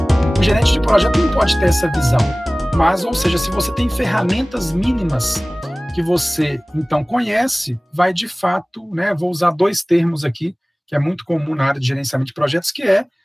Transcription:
Already playing: C#5
0.09 D#2 B3 C#4 E4 G4, kick, snare, closed hi-hat
0.23 high tom
0.35 G1, closed hi-hat, mid tom
0.49 closed hi-hat, floor tom
0.62 G#1 B3 D#4 F#4 A#4, kick, closed hi-hat
0.88 D#5, closed hi-hat
1.01 B1, closed hi-hat
1.14 kick, snare, clap, closed hi-hat
1.28 G#1
1.40 C#2 B3 D#4 F4 G#4 G#5, closed hi-hat
1.54 closed hi-hat
1.67 kick, closed hi-hat
1.81 closed hi-hat
1.93 C#2 B3 D#4 F4 B4 F5, closed hi-hat
2.07 closed hi-hat
2.20 C#3, kick, snare, clap, closed hi-hat
2.46 C#2 B3 D#4 F4 B4 D#5, closed hi-hat
2.59 F1, closed hi-hat
2.72 F#1 C#4 E4 G#4 A#4 C#5, kick, closed hi-hat
2.99 B4, closed hi-hat
3.12 G#1 C#5, closed hi-hat
3.25 kick, snare, clap, closed hi-hat
3.39 F#1
3.52 B1 C#4 D#4 F#4 A#4, closed hi-hat
3.65 closed hi-hat
3.78 kick, closed hi-hat
3.91 B1, closed hi-hat
4.04 B2 C#4 D#4 F#4 A#4 B4, closed hi-hat
4.18 closed hi-hat
4.30 kick, snare, clap, closed hi-hat
4.57 F#1 C#4 D#4 F#4 A#4, closed hi-hat
4.70 closed hi-hat
4.83 G#1 B3 D#4 F#4 A#4, kick, closed hi-hat
5.10 D#5, closed hi-hat
5.23 B1, closed hi-hat
5.36 kick, snare, clap, closed hi-hat
5.50 G#1
5.63 C#3 B3 D#4 F4 G#4 G#5, closed hi-hat
5.76 closed hi-hat
5.89 kick, closed hi-hat
6.03 closed hi-hat
6.15 C#2 B3 D#4 F4 G#4 F5, closed hi-hat
6.29 closed hi-hat
6.41 C#3, kick, snare, clap, closed hi-hat
6.68 C#2 B3 D#4 F4 G#4 F#5, closed hi-hat
6.81 F1, closed hi-hat
6.94 F#1 A#3 C#4 E4 G#4, kick, closed hi-hat
7.20 E5, closed hi-hat
7.34 G#1, closed hi-hat
7.46 kick, snare, clap, closed hi-hat
7.59 F#1, closed hi-hat
7.73 B2 A#3 C#4 D#4 F#4 D#5, closed hi-hat
7.86 closed hi-hat
7.99 kick, closed hi-hat
8.12 B1, closed hi-hat
8.25 B2 A#3 C#4 D#4 F#4, closed hi-hat
8.39 closed hi-hat
8.52 kick, snare, closed hi-hat
8.78 A#1 A#3 C#4 D#4 G#4, snare, closed hi-hat
8.91 snare, closed hi-hat

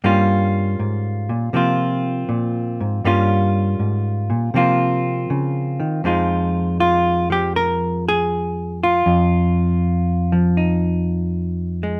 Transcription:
0.04 G2 G3 A#3 C#4 F4
0.80 G#2
1.29 A#2
1.53 C3 F3 A#3 C4 F4
2.29 A#2
2.81 G#2
3.05 G2 G3 A#3 C#4 F4
3.79 G#2
4.30 A#2
4.54 C3 F3 A#3 C4 F4
5.30 C#3
5.80 D#3
6.04 F2 F3 G#3 D#4 F4
6.80 F4
7.30 F3 G4
7.56 A#4
8.09 G#4
8.83 F4
9.06 F2
10.32 F3
10.57 D#4
11.83 G#3

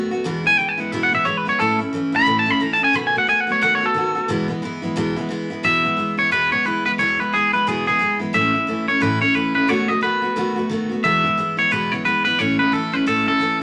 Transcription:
Already playing: D#3 A3 B3
0.11 A3 B3 F#4
0.24 E2 B2 E3 G#3 B3 E4
0.44 E3 G#3 B3 E4 G#5
0.58 E3 G#3 B3 E4 G5
0.69 G#5
0.78 E3 G#3 B3 E4 F#5
0.92 E2 B2 E3 G#3 B3 E4 E5
1.03 F#5
1.11 E3 G#3 B3 E4 E5
1.25 E3 G#3 B3 E4 C#5
1.37 B4
1.45 E3 G#3 B3 E4 C#5
1.59 A2 E3 A3 C#4 E4 A4
1.79 A3 C#4 E4
1.93 E3 A3 C#4 E4
2.12 A3 C#4 E4 B5
2.26 A2 E3 A3 C#4 E4
2.39 A5
2.46 A3 C#4 E4
2.51 B5
2.60 E3 A3 C#4 E4 A#5
2.73 A5
2.79 A3 C#4 E4
2.84 G#5
2.93 B2 D#3 A3 B3 F#4 B5
3.07 G#5
3.13 A3 B3 F#4
3.18 F#5
3.27 D#3 A3 B3 F#4 G#5
3.40 F#5
3.47 A3 B3 F#4
3.52 C#5
3.61 B2 D#3 A3 B3 F#4 F#5
3.75 C#5
3.81 A3 B3 F#4
3.86 A4
3.94 D#3 A3 B3 F#4
4.15 A3 B3 F#4
4.28 E2 B2 E3 G#3 B3 E4
4.48 E3 G#3 B3 E4
4.62 E3 G#3 B3 E4
4.82 E3 G#3 B3 E4
4.96 E2 B2 E3 G#3 B3 E4
5.16 E3 G#3 B3 E4
5.29 E3 G#3 B3 E4
5.50 E3 G#3 B3 E4
5.63 E2 B2 E3 G#3 B3 E4 E5
5.83 E3 G#3 B3 E4
5.97 E3 G#3 B3 E4
6.17 E3 G#3 B3 E4 C#5
6.31 E2 B2 E3 G#3 B3 E4 B4
6.51 E3 G#3 B3 E4 C#5
6.64 E3 G#3 B3 E4 B4
6.85 E3 G#3 B3 E4 B4
6.98 E2 B2 E3 G#3 B3 E4 C#5
7.19 E3 G#3 B3 E4 B4
7.33 E3 G#3 B3 E4 G#4
7.53 E3 G#3 B3 E4 B4
7.67 E2 B2 E3 G#3 B3 E4 G#4
7.87 E3 G#3 B3 E4 G#4
7.99 E3 G#3 B3 E4
8.19 E3 G#3 B3 E4
8.33 A2 E3 A3 C#4 E4 E5
8.53 A3 C#4 E4
8.67 E3 A3 C#4 E4
8.87 A3 C#4 E4 C#5
9.00 A2 E3 A3 C#4 E4 B4
9.20 A3 C#4 E4 C#5
9.34 E3 A3 C#4 E4 B4
9.54 A3 C#4 E4 B4
9.67 B2 D#3 A3 B3 F#4 C#5
9.88 A3 B3 F#4 D#5
10.01 D#3 A3 B3 F#4 B4
10.22 A3 B3 F#4
10.36 B2 D#3 A3 B3 F#4
10.56 A3 B3 F#4
10.69 D#3 A3 B3 F#4
10.90 A3 B3 F#4
11.04 E2 B2 E3 G#3 B3 E4 E5
11.24 E3 G#3 B3 E4
11.38 E3 G#3 B3 E4
11.57 E3 G#3 B3 E4 C#5
11.71 E2 B2 E3 G#3 B3 E4 B4
11.92 E3 G#3 B3 E4 C#5
12.05 E3 G#3 B3 E4 B4
12.25 E3 G#3 B3 E4 B4
12.39 A2 E3 A3 C#4 E4 C#5
12.59 A3 C#4 E4 B4
12.72 E3 A3 C#4 E4 A4
12.92 A3 C#4 E4 B4
13.06 A2 E3 A3 C#4 E4 A4
13.26 A3 C#4 E4 A4
13.40 E3 A3 C#4 E4

